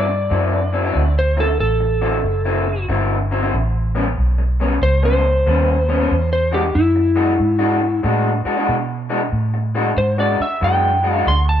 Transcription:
0.00 0.29 G2 medium
0.00 1.14 D5 medium
0.08 muted clean electric guitar stroke soft
0.30 0.93 F#2 medium
0.30 0.58 D3 medium
0.30 0.58 F#3 medium
0.30 0.58 C4 medium
0.30 0.58 E4 medium
0.72 0.84 D3 medium
0.72 0.83 F#3 medium
0.72 0.83 C4 medium
0.72 0.82 E4 medium
0.84 1.02 D3 medium
0.84 1.02 F#3 medium
0.84 1.02 C4 medium
0.84 1.01 E4 medium
0.95 1.58 D2 medium
1.19 1.39 C5 medium
1.37 1.48 D3 medium
1.37 1.47 F#3 medium
1.37 1.46 C4 medium
1.37 1.46 E4 medium
1.37 1.59 A4 medium
1.47 muted clean electric guitar stroke soft
1.60 2.23 A1 medium
1.60 2.85 A4 medium
1.80 muted clean electric guitar stroke medium
2.01 2.16 D3 medium
2.01 2.16 F#3 medium
2.01 2.16 C4 medium
2.01 2.17 E4 medium
2.24 2.87 F#1 medium
2.45 2.66 D3 medium
2.45 2.66 F#3 medium
2.45 2.66 C4 medium
2.45 2.66 E4 medium
2.67 muted clean electric guitar stroke soft
2.89 3.51 G1 medium
2.89 3.16 D3 medium
2.89 3.16 F#3 medium
2.89 3.16 C4 medium
2.89 3.16 E4 medium
3.31 3.42 D3 medium
3.31 3.42 F#3 medium
3.31 3.42 C4 medium
3.31 3.41 E4 medium
3.42 3.54 D3 medium
3.42 3.54 F#3 medium
3.42 3.54 C4 medium
3.42 3.53 E4 medium
3.54 4.16 A1 medium
3.95 4.06 A2 medium
3.95 4.07 G3 medium
3.95 4.06 B3 medium
3.95 4.06 C#4 medium
4.08 muted clean electric guitar stroke medium
4.18 4.80 B1 medium
4.38 muted clean electric guitar stroke soft
4.60 4.74 A2 medium
4.60 4.75 G3 medium
4.60 4.75 B3 medium
4.60 4.75 C#4 loud
4.82 5.44 C#2 medium
4.82 5.03 C5 loud
5.03 5.23 A2 medium
5.03 5.23 G3 medium
5.03 5.24 B3 medium
5.03 5.24 C#4 medium
5.03 6.29 C5 loud
5.24 muted clean electric guitar stroke soft
5.46 6.09 D#2 medium
5.46 5.73 A2 medium
5.46 5.74 G3 medium
5.46 5.74 B3 medium
5.46 5.74 C#4 medium
5.88 5.99 A2 medium
5.88 5.99 G3 medium
5.88 5.99 B3 medium
5.88 5.98 C#4 medium
6.00 6.11 A2 medium
6.00 6.11 G3 medium
6.00 6.11 B3 medium
6.00 6.11 C#4 loud
6.11 6.74 E2 medium
6.33 6.53 C5 medium
6.52 6.63 E3 medium
6.52 6.64 G#3 medium
6.52 6.63 D4 medium
6.52 6.62 F#4 loud
6.52 6.75 G4 medium
6.63 muted clean electric guitar stroke soft
6.75 7.38 F#2 medium
6.75 8.00 E4 loud
6.96 muted clean electric guitar stroke soft
7.16 7.31 E3 medium
7.16 7.31 G#3 medium
7.16 7.32 D4 medium
7.16 7.32 F#4 medium
7.40 8.02 G#2 medium
7.59 7.79 E3 medium
7.59 7.79 G#3 medium
7.59 7.80 D4 medium
7.59 7.80 F#4 loud
7.81 muted clean electric guitar stroke soft
8.03 8.43 A2 medium
8.03 8.31 E3 medium
8.03 8.31 G#3 medium
8.03 8.31 D4 medium
8.03 8.31 F#4 medium
8.45 8.56 E3 medium
8.45 8.56 G#3 medium
8.45 8.55 D4 medium
8.45 8.56 F#4 medium
8.45 muted fingered electric bass stroke soft
8.57 8.75 E3 medium
8.57 8.75 G#3 medium
8.57 8.75 D4 medium
8.57 8.75 F#4 medium
8.69 9.31 B2 medium
9.10 9.21 E3 medium
9.10 9.21 G#3 medium
9.10 9.21 D4 medium
9.10 9.20 F#4 medium
9.21 muted clean electric guitar stroke soft
9.32 9.95 A2 medium
9.54 muted clean electric guitar stroke soft
9.75 9.90 E3 medium
9.75 9.90 G#3 medium
9.75 9.90 D4 medium
9.75 9.90 F#4 medium
9.97 10.36 G#2 medium
9.97 10.18 C5 medium
10.18 10.39 E3 medium
10.18 10.39 G#3 medium
10.18 10.39 D4 medium
10.18 10.39 F#4 loud
10.18 10.40 D5 medium
10.40 10.62 E5 medium
10.40 muted clean electric guitar stroke soft
10.40 muted fingered electric bass stroke soft
10.61 11.24 F#2 medium
10.61 10.89 E3 medium
10.61 10.89 G#3 medium
10.61 10.89 D4 loud
10.61 10.89 F#4 medium
10.61 11.13 G5 medium
11.03 11.14 E3 medium
11.03 11.15 G#3 medium
11.03 11.14 D4 medium
11.03 11.14 F#4 medium
11.13 11.27 E3 medium
11.13 11.27 G#3 medium
11.13 11.26 D4 medium
11.13 11.26 F#4 loud
11.13 11.25 F5 medium
11.27 11.60 D2 medium
11.27 11.48 C6 loud
11.49 11.60 A5 medium

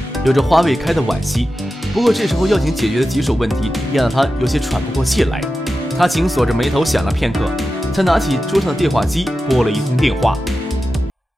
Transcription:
0.00 2.27 D3 medium
0.00 2.27 B3 medium
0.00 2.27 F#5 medium
0.15 0.24 F#1 medium
0.15 0.33 B3 medium
0.15 0.33 D4 medium
0.15 0.33 G4 medium
0.15 closed hi-hat medium
0.27 closed hi-hat medium
0.39 0.48 G1 loud
0.39 1.14 B3 medium
0.39 1.14 D4 medium
0.39 1.14 A4 medium
0.39 kick loud
0.39 closed hi-hat medium
0.63 0.72 G2 loud
0.63 closed hi-hat medium
0.75 closed hi-hat medium
0.87 0.96 G1 loud
0.87 snare loud
0.87 closed hi-hat medium
1.11 1.20 G1 loud
1.11 closed hi-hat medium
1.23 1.32 G1 medium
1.23 closed hi-hat medium
1.34 1.44 G1 loud
1.34 kick medium
1.34 closed hi-hat medium
1.34 reverse cymbal medium
1.59 1.68 G2 medium
1.59 closed hi-hat medium
1.71 closed hi-hat soft
1.83 1.92 G1 loud
1.83 snare medium
1.83 closed hi-hat medium
2.07 2.16 G2 loud
2.07 2.25 B3 medium
2.07 2.25 D4 medium
2.07 2.25 G4 medium
2.07 snare medium
2.07 closed hi-hat medium
2.19 snare medium
2.19 closed hi-hat medium
2.31 2.40 C2 loud
2.31 9.95 D3 medium
2.31 3.06 C4 medium
2.31 6.11 C4 medium
2.31 3.06 D4 medium
2.31 3.06 E4 medium
2.31 6.11 E4 medium
2.31 kick loud
2.31 closed hi-hat medium
2.31 crash loud
2.55 2.64 C3 loud
2.55 kick loud
2.55 closed hi-hat medium
2.67 closed hi-hat medium
2.79 2.88 C2 loud
2.79 snare loud
2.79 closed hi-hat medium
3.03 3.12 C2 loud
3.03 closed hi-hat medium
3.15 3.24 C2 loud
3.15 closed hi-hat medium
3.26 3.36 C2 loud
3.26 kick medium
3.26 closed hi-hat medium
3.51 3.60 C3 loud
3.51 4.07 C4 medium
3.51 4.07 D4 medium
3.51 4.07 F#4 medium
3.51 kick loud
3.51 closed hi-hat medium
3.63 closed hi-hat medium
3.75 3.84 C2 loud
3.75 snare loud
3.75 closed hi-hat medium
3.99 4.08 B1 loud
3.99 closed hi-hat medium
4.10 closed hi-hat medium
4.23 4.32 C2 loud
4.23 4.98 C4 medium
4.23 4.98 D4 medium
4.23 4.98 F#4 medium
4.23 kick loud
4.23 closed hi-hat medium
4.47 4.56 C3 medium
4.47 kick loud
4.47 closed hi-hat medium
4.59 closed hi-hat medium
4.71 4.80 C2 loud
4.71 snare loud
4.71 closed hi-hat medium
4.95 5.04 C2 loud
4.95 closed hi-hat medium
5.06 5.16 C2 loud
5.06 closed hi-hat medium
5.18 5.28 C2 loud
5.18 kick loud
5.18 closed hi-hat medium
5.43 5.52 C3 loud
5.43 5.99 C4 medium
5.43 5.99 D4 medium
5.43 5.99 E4 loud
5.43 closed hi-hat medium
5.55 closed hi-hat medium
5.67 5.76 C2 loud
5.67 snare loud
5.67 closed hi-hat medium
5.91 6.00 C3 loud
5.91 closed hi-hat medium
6.03 closed hi-hat medium
6.15 6.24 D2 loud
6.15 9.95 F#3 medium
6.15 6.90 D4 medium
6.15 6.90 E4 medium
6.15 11.10 E4 medium
6.15 6.90 F#4 loud
6.15 kick loud
6.15 closed hi-hat medium
6.39 6.48 D3 loud
6.39 kick loud
6.39 closed hi-hat medium
6.51 closed hi-hat medium
6.63 6.72 D2 loud
6.63 snare loud
6.63 closed hi-hat medium
6.87 6.96 D2 medium
6.87 closed hi-hat medium
6.99 7.08 D2 loud
6.99 closed hi-hat medium
7.10 7.20 D2 loud
7.10 kick medium
7.10 closed hi-hat medium
7.35 7.44 D3 loud
7.35 7.91 D4 medium
7.35 7.91 E4 medium
7.35 7.91 F#4 loud
7.35 kick loud
7.35 closed hi-hat medium
7.47 closed hi-hat soft
7.59 7.68 D2 loud
7.59 snare loud
7.59 closed hi-hat medium
7.83 7.92 C2 medium
7.83 closed hi-hat medium
7.95 closed hi-hat medium
8.07 8.16 D2 loud
8.07 8.82 D4 medium
8.07 8.82 E4 medium
8.07 8.82 F#4 medium
8.07 kick loud
8.07 closed hi-hat medium
8.31 8.40 D3 loud
8.31 closed hi-hat medium
8.43 closed hi-hat medium
8.55 8.64 D2 loud
8.55 snare loud
8.55 closed hi-hat medium
8.79 8.88 D2 loud
8.79 closed hi-hat medium
8.91 9.00 D2 loud
8.91 closed hi-hat medium
9.02 9.12 D2 loud
9.02 kick loud
9.02 closed hi-hat medium
9.27 9.36 D3 loud
9.27 9.83 D4 medium
9.27 9.83 E4 medium
9.27 9.83 F#4 loud
9.27 closed hi-hat medium
9.39 closed hi-hat medium
9.51 9.60 D2 loud
9.51 snare loud
9.51 closed hi-hat medium
9.75 9.84 D3 loud
9.75 open hi-hat medium
9.87 closed hi-hat medium
9.99 10.08 C2 loud
9.99 11.10 C3 medium
9.99 11.10 A3 medium
9.99 10.74 C4 medium
9.99 10.74 E4 medium
9.99 10.74 A4 medium
9.99 kick loud
9.99 closed hi-hat medium
10.23 10.32 C3 medium
10.23 kick loud
10.23 closed hi-hat medium
10.35 closed hi-hat medium
10.47 10.56 C2 loud
10.47 snare loud
10.47 closed hi-hat medium
10.71 10.80 C2 loud
10.71 closed hi-hat medium
10.82 10.92 C2 loud
10.82 closed hi-hat medium
10.94 11.04 C2 loud
10.94 kick loud
10.94 closed hi-hat medium

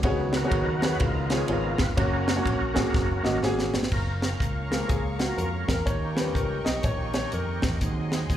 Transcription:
0.03 0.45 C#2 loud
0.03 0.79 C#3 medium
0.03 0.97 D#3 medium
0.03 0.97 F#3 medium
0.03 0.32 B3 medium
0.03 0.98 B3 medium
0.03 0.32 F#4 medium
0.03 0.33 G#4 medium
0.03 0.33 C#5 loud
0.03 kick loud
0.03 ride bell medium
0.33 0.98 F#4 medium
0.33 snare loud
0.33 ride bell medium
0.37 0.85 A#4 loud
0.43 0.66 B3 medium
0.43 0.66 F#4 medium
0.43 0.66 G#4 medium
0.43 0.67 C#5 medium
0.51 0.93 D#2 loud
0.51 kick medium
0.51 ride bell medium
0.82 1.00 B3 medium
0.82 1.01 F#4 medium
0.82 1.01 G#4 medium
0.82 1.02 B4 loud
0.82 1.01 C#5 medium
0.82 snare loud
0.82 ride bell medium
0.99 1.42 C#2 loud
0.99 1.75 C#3 medium
0.99 1.75 D#3 medium
0.99 1.75 F3 medium
0.99 1.76 B3 medium
0.99 1.94 F4 medium
0.99 1.22 A#4 loud
0.99 kick loud
0.99 ride bell medium
1.23 1.31 A#4 medium
1.30 1.42 B3 medium
1.30 1.42 F4 medium
1.30 1.42 G#4 medium
1.30 1.43 C#5 medium
1.30 snare loud
1.30 ride bell medium
1.34 1.50 G#4 medium
1.48 1.75 G#1 medium
1.48 1.84 B3 medium
1.48 1.84 F4 medium
1.48 1.84 G#4 medium
1.48 1.84 C#5 medium
1.48 ride bell medium
1.52 1.82 A#4 medium
1.78 1.95 G1 medium
1.78 1.90 B4 loud
1.78 kick loud
1.78 snare loud
1.78 ride bell medium
1.96 2.39 F#1 loud
1.96 2.33 C#3 medium
1.96 2.34 F#3 medium
1.96 2.26 A#3 medium
1.96 2.33 A#3 medium
1.96 2.26 C#4 medium
1.96 3.40 C#4 medium
1.96 2.26 F#4 medium
1.96 3.40 F#4 medium
1.96 3.41 A#4 medium
1.96 2.26 C#5 medium
1.96 kick loud
1.96 ride bell medium
2.28 snare loud
2.28 ride bell medium
2.35 2.59 A#3 medium
2.35 2.59 C#4 medium
2.35 2.59 F#4 medium
2.35 2.60 C#5 medium
2.46 2.87 A#1 medium
2.46 kick medium
2.46 ride bell medium
2.74 3.02 A#3 medium
2.74 3.02 C#4 medium
2.74 3.02 F#4 medium
2.74 3.02 G#4 medium
2.74 kick medium
2.74 snare loud
2.74 ride bell medium
2.94 3.20 F#1 medium
2.94 3.22 C#3 soft
2.94 3.22 F#3 soft
2.94 3.22 A#3 medium
2.94 kick loud
2.94 snare medium
3.23 3.41 G#1 medium
3.23 3.36 A#3 medium
3.23 3.36 C#4 medium
3.23 3.36 F#4 medium
3.23 3.36 D#5 medium
3.23 snare medium
3.43 3.69 G#1 medium
3.43 3.78 A#3 medium
3.43 3.78 C#4 medium
3.43 3.79 F#4 medium
3.43 3.79 G#4 loud
3.43 snare medium
3.59 snare medium
3.74 3.90 G1 medium
3.74 snare loud
3.83 snare medium
3.92 4.33 F#1 loud
3.92 7.78 A#3 medium
3.92 7.78 C#4 medium
3.92 5.85 F4 medium
3.92 5.85 A#4 medium
3.92 5.85 C#5 medium
3.92 5.85 F5 medium
3.92 7.78 A#5 medium
3.92 5.85 C#6 medium
3.92 kick medium
3.92 crash medium
4.22 snare medium
4.22 closed hi-hat medium
4.40 4.82 C#2 medium
4.40 kick medium
4.40 closed hi-hat medium
4.70 5.82 F3 soft
4.70 5.83 G#3 soft
4.70 5.83 A#3 medium
4.70 4.90 A#4 medium
4.70 snare loud
4.70 closed hi-hat medium
4.88 5.31 C#2 medium
4.88 5.17 G#4 medium
4.88 kick loud
4.88 closed hi-hat medium
5.19 5.38 F#4 medium
5.19 snare medium
5.19 closed hi-hat medium
5.37 5.64 F2 medium
5.37 5.44 A#4 medium
5.37 closed hi-hat medium
5.68 5.84 E2 medium
5.68 5.87 A#4 medium
5.68 kick medium
5.68 snare loud
5.68 closed hi-hat medium
5.86 6.28 D#2 medium
5.86 7.80 D#3 medium
5.86 7.80 G4 medium
5.86 6.18 C#5 medium
5.86 8.36 D#5 medium
5.86 7.80 G5 medium
5.86 7.80 C#6 medium
5.86 kick medium
5.86 closed hi-hat medium
6.15 6.80 F3 medium
6.15 6.80 G3 soft
6.15 6.81 C#4 medium
6.15 6.36 B4 medium
6.15 snare medium
6.15 closed hi-hat medium
6.35 6.61 C#2 medium
6.35 6.63 A#4 medium
6.35 kick medium
6.35 closed hi-hat medium
6.65 6.82 B1 medium
6.65 6.82 D#5 medium
6.65 snare loud
6.65 closed hi-hat medium
6.83 7.25 A#1 medium
6.83 7.12 C#5 loud
6.83 kick loud
6.83 closed hi-hat medium
7.14 7.33 C#5 loud
7.14 snare medium
7.14 closed hi-hat medium
7.32 7.59 F2 medium
7.32 7.79 A#4 medium
7.32 closed hi-hat medium
7.62 7.79 E2 medium
7.62 kick medium
7.62 snare loud
7.62 closed hi-hat medium
7.81 8.23 D#2 loud
7.81 8.36 F#3 medium
7.81 8.36 C4 medium
7.81 8.36 D#4 medium
7.81 8.36 G#4 medium
7.81 8.36 F#5 medium
7.81 8.36 G#5 medium
7.81 8.36 C6 medium
7.81 kick medium
7.81 closed hi-hat loud
8.12 snare medium
8.12 closed hi-hat medium
8.30 8.36 D#2 medium
8.30 kick medium
8.30 closed hi-hat medium

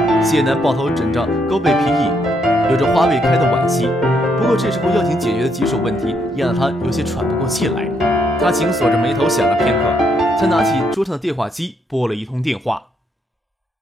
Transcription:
0.08 0.42 A2 medium
0.08 0.83 E5 medium
0.08 0.71 A5 medium
0.48 0.69 E3 medium
0.48 0.70 C#4 medium
0.48 0.70 G4 medium
0.87 1.21 E2 medium
1.27 1.48 E3 medium
1.27 1.49 C#4 soft
1.27 1.49 G4 medium
1.66 2.00 D3 medium
1.66 1.85 D5 medium
1.66 1.86 G5 loud
1.86 2.23 D5 medium
1.86 2.17 F5 medium
2.05 2.27 F3 medium
2.05 2.27 A3 medium
2.05 2.27 F4 medium
2.24 2.44 C5 medium
2.24 2.44 E5 medium
2.43 2.77 A2 medium
2.43 2.63 D5 medium
2.43 2.64 F5 loud
2.64 2.83 C5 medium
2.64 2.84 E5 medium
2.83 3.05 F3 soft
2.83 3.06 A3 soft
2.83 3.06 F4 medium
2.83 3.02 D5 medium
2.83 3.03 F5 medium
3.04 3.23 E5 medium
3.04 3.23 G5 medium
3.23 3.57 C3 medium
3.23 3.42 C5 medium
3.23 3.41 F5 medium
3.43 3.81 D5 medium
3.43 3.75 F5 medium
3.62 3.84 F3 soft
3.62 3.84 A3 soft
3.62 3.85 F4 soft
3.83 4.02 A4 medium
3.83 4.03 C5 medium
4.02 4.36 C3 medium
4.02 4.22 G4 medium
4.02 4.22 A#4 medium
4.23 4.42 A4 soft
4.23 4.43 C5 medium
4.42 4.65 G3 soft
4.42 4.65 C4 soft
4.42 4.66 E4 soft
4.42 4.62 A#4 medium
4.42 4.62 D5 medium
4.64 4.82 C5 medium
4.64 4.83 E5 medium
4.83 5.17 F2 medium
4.83 7.18 C5 medium
4.83 6.74 F5 medium
5.22 5.44 A3 soft
5.22 5.45 C4 soft
5.22 5.45 F4 soft
5.62 5.96 C2 medium
6.02 6.24 A3 soft
6.02 6.25 C4 soft
6.02 6.25 F4 soft
6.41 6.75 F2 medium
6.81 7.11 E1 medium
6.81 7.11 E2 medium
7.21 7.51 D1 medium
7.21 7.51 D2 medium
7.62 7.91 C2 medium
8.00 8.34 D2 medium
8.00 8.38 D5 medium
8.00 8.38 F5 medium
8.40 8.63 A3 soft
8.40 8.63 D4 soft
8.40 8.63 F4 medium
8.40 8.60 A#4 medium
8.40 8.60 D5 medium
8.61 8.80 C5 medium
8.61 8.81 E5 medium
8.81 9.14 A2 medium
8.81 9.18 D5 medium
8.81 9.18 F5 medium
9.20 9.42 A3 soft
9.20 9.42 D4 medium
9.20 9.43 F4 medium
9.20 9.39 A#4 medium
9.20 9.40 D5 medium
9.41 9.59 D5 medium
9.41 9.60 F5 medium
9.59 9.93 D2 medium
9.59 9.78 C5 medium
9.59 9.79 E5 medium
9.80 9.99 D5 medium
9.80 9.99 F5 medium
9.99 10.21 A3 soft
9.99 10.21 D4 medium
9.99 10.22 F4 medium
9.99 10.18 E5 medium
9.99 10.19 G5 medium
10.19 10.56 F5 medium
10.19 10.56 A5 loud
10.39 10.72 A2 medium
10.59 10.94 E5 medium
10.59 10.90 G5 loud
10.79 10.94 A3 medium
10.79 10.94 D4 medium
10.79 10.94 F4 medium

